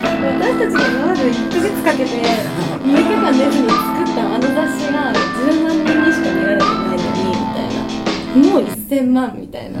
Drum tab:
HH |x-x-x-xxx-xxx-x-|x-xxx-x-x-x-x-xx|x-x-x-xxx-xxx-x-|
SD |----o-o-----o---|----o-------o---|----o-o-----o---|
BD |o---o---o---o---|o---o---o---o---|o---o---o---o---|